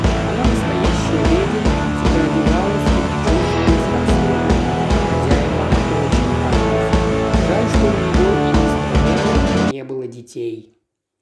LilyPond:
<<
  \new Staff \with { instrumentName = "Transistor combo organ" } { \time 4/4 \key e \mixolydian \tempo 4 = 148 r1 | r1 | <gis' b' e''>4 <gis' b' e''>4 <gis' b' fis''>4 <gis' b' fis''>4 | <gis' b' e''>4 <gis' b' e''>4 <gis' b' e''>4 <gis' b' e''>4 |
<a' cis'' e''>4 <a' cis'' e''>4 <a' cis'' e''>4 <a' cis'' e''>4 | <a' d'' fis''>4 <a' d'' fis''>4 <a' d'' fis''>4 <a' d'' fis''>4 | }
  \new Staff \with { instrumentName = "Distorted electric guitar" } { \clef bass \time 4/4 \key e \mixolydian <a, e a>8 <e a>8 <a, e a>8 <e a>8 <a, e a>8 <a, e a>8 <a, e a>8 <e a>8 | <d a d'>8 <a d'>8 <d a d'>8 <a d'>8 <d a d'>8 <d a d'>8 <d a d'>8 <a d'>8 | <e, b, e>8 <b, e>8 <e, b, e>8 <b, e>8 <e, b, e>8 <e, b, e>8 <e, b, e>8 <b, e>8 | <e, b, e>8 <b, e>8 <e, b, e>8 <b, e>8 <e, b, e>8 <e, b, e>8 <e, b, e>8 <b, e>8 |
<a, e a>8 <e a>8 <a, e a>8 <e a>8 <a, e a>8 <a, e a>8 <a, e a>8 <e a>8 | <d a d'>8 <a d'>8 <d a d'>8 <a d'>8 <d a d'>8 <d a d'>8 <d a d'>8 <a d'>8 | }
  \new Staff \with { instrumentName = "Picked electric bass" } { \clef bass \time 4/4 \key e \mixolydian a,,8 a,,8 a,,8 a,,8 a,,8 a,,8 a,,8 e,8 | d,8 d,8 d,8 d,8 d,8 d,8 fis,8 d,8 | e,,8 e,,8 e,,8 e,,8 e,,8 e,,8 e,,8 e,,8 | e,,8 e,,8 e,,8 e,,8 e,,8 e,,8 gis,,8 e,,8 |
a,,8 a,,8 a,,8 a,,8 a,,8 a,,8 a,,8 a,,8 | d,8 d,8 d,8 d,8 d,8 d,8 fis,8 fis,8 | }
  \new DrumStaff \with { instrumentName = "Drums" } \drummode { \time 4/4 <hho bd sn>4 <hho bd sn>4 <hho bd sn>4 <hho bd sn>4 | <hho bd sn>4 <hho bd sn>4 <hho bd sn>4 <hho bd sn>4 | <cymc bd sn>4 <hho bd sn>4 <hho bd sn>4 <hho bd sn>4 | <hho bd sn>4 <hho bd sn>4 <hho bd sn>4 <hho bd sn>4 |
<hho bd sn>4 <hho bd sn>4 <hho bd sn>4 <hho bd sn>4 | <hho bd sn>4 <hho bd sn>4 <bd sn>16 sn16 sn16 sn16 <bd sn>16 sn16 sn16 sn16 | }
>>